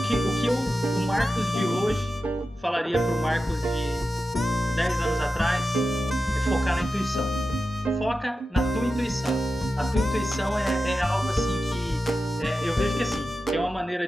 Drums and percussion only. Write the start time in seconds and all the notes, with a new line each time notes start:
8.56 kick
9.26 clap
9.97 kick
10.32 clap
10.67 clap
11.37 kick
12.07 clap
12.77 kick
13.13 clap
13.48 clap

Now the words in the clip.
que, o que eu, o Marcos de hoje falaria para o Marcos de 10 anos atrás é focar na intuição. Foca na tua intuição. A tua intuição é, é algo assim que é, eu vejo que assim tem uma maneira